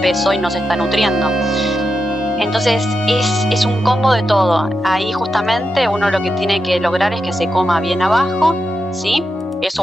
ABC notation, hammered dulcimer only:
X:1
M:7/8
L:1/8
Q:1/4=87
K:Db
V:1 name="Hammered dulcimer"
F2 G F E2 F | E E G2 F, E D | G2 A G f2 G | f f G2 f E D |]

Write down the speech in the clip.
peso y no se está nutriendo. Entonces es, es un combo de todo. Ahí justamente uno lo que tiene que lograr es que se coma bien abajo, ¿sí? Eso